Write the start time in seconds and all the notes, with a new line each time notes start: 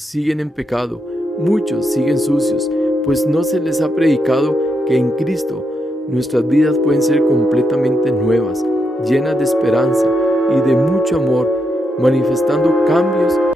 0.12 D#4 F4 G#4 C5
2.98 G4 A#4
5.84 D#4 F#4 G#4 B4
8.69 E4 A4 C#5
11.55 D#4 F4 G#4 C5